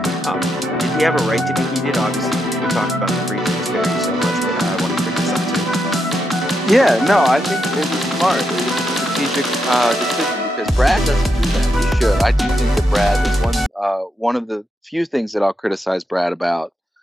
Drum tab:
CC |----------------|----------------|----------------|----------------|
HH |x-x-x-x-x-x-x-x-|x-x-x-x-x-x-x-x-|x-x-x-x-x-x-x-x-|x-x-x-x-x-x-x-o-|
SD |o---o---o---o---|o---o---o---o---|o---o---o---o---|o-o-o-o-o-o-o-o-|
BD |----------------|----------------|----------------|----------------|

CC |----------------|----------------|----------------|x---------------|
HH |x-x-x-x-x-x-x-o-|x-x-x-x-x-x-x-o-|x-x-x-x-x-x-----|x-x-x-x-x-x-x-o-|
SD |o-o-o-o-o-o-o-o-|oooooooooooooooo|oooooooooooo----|--o-----oo------|
BD |----------------|----------------|----------------|o-----o------o--|

CC |----------------|
HH |x-x-x-x-x-x-x-o-|
SD |--o-----o--o----|
BD |o-----o------o--|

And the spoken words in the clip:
Um, did he have a right to be heated? Obviously, we've talked about the free throw disparity so much, but I wanted to bring this up too. Yeah, no, I think it was smart. It was a strategic uh, decision because Brad doesn't do that. He should. I do think that Brad. That's one uh, one of the few things that I'll criticize Brad about